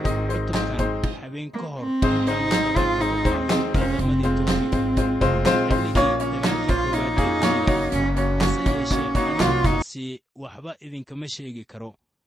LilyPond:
<<
  \new Staff \with { instrumentName = "Cello" } { \time 4/4 \key aes \mixolydian \tempo 4 = 122 ees8 r2 r8 bes8 c'8~ | c'8 ees'4 f'8 ees'8. c'8. des'8 | c'8 c'2. r8 | r8 des'8 ees'8 f'8 ees'2 |
des'8 des'2 ees'8 f'8 ees'8 | }
  \new Staff \with { instrumentName = "Grand piano" } { \time 4/4 \key aes \mixolydian <aes c' ees' ees''>8 <aes c' ees' c''>8 <aes c' ees' c''>8 <aes c' ees' c''>8 r2 | <aes c' ees' c''>8 <aes c' ees' c''>8 <aes c' ees' c''>8 <aes c' ees' c''>8 <aes c' ees' c''>8 <aes c' ees' c''>8 <aes c' ees' c''>8 <aes c' f' bes' c''>8~ | <aes c' f' bes' c''>8 <aes c' f' c''>8 <aes c' f' c''>8 <aes c' f' c''>8 <aes c' f' c''>8 <aes c' f' c''>8 <aes c' f' c''>8 <aes c' f' c''>8 | <bes des' f' des''>8 <bes des' f' des''>8 <bes des' f' des''>8 <bes des' f' c''>8 <bes des' f' des''>8 <bes des' f' aes'>8 <bes des' f' des''>8 <bes des' ges' des''>8~ |
<bes des' ges' des''>8 <bes des' ges' des''>8 <bes des' ges' des''>8 <bes des' ges' des''>8 <bes des' ges' des''>8 <bes des' ges' des''>8 <bes des' ges' des''>8 <bes des' ges' des''>8 | }
  \new Staff \with { instrumentName = "Grand piano" } { \clef bass \time 4/4 \key aes \mixolydian aes,4 r2. | aes,4. r2 r8 | r1 | bes,4. r2 r8 |
r1 | }
  \new Staff \with { instrumentName = "Upright bass" } { \clef bass \time 4/4 \key aes \mixolydian aes,,2 r2 | aes,,4. aes,,4 ees,4 f,,8 | f,,4~ f,,16 r16 aes,,4 f,,8 bes,,8 aes,,8 | bes,,4. bes,,4 f,4 ges,,8 |
ges,,4~ ges,,16 r16 bes,,4 ges,,8 c,8 ges,,8 | }
  \new DrumStaff \with { instrumentName = "Drums" } \drummode { \time 4/4 <hh bd>8 hh8 <hc hh sn>8 <hh bd>8 <cymc bd>4 r4 | <cymc bd>8 hh8 <hc hh sn>8 <hh bd>8 hh8 <hh bd>8 <hc hh sn>8 <hho bd sn>8 | hh8 hh8 <hc hh sn>8 <hh bd>8 <hh bd>8 <hh bd>8 <hc hh sn>8 <hho bd>8 | <hh bd>8 hh8 <hc hh sn>8 <hh bd>8 hh8 <hh bd>8 <hc hh sn>8 <hho bd>8 |
hh8 hh8 <hc hh sn>8 <hh bd>8 <hh bd>8 <hh bd>8 <hc hh sn>8 <hh bd sn>8 | }
>>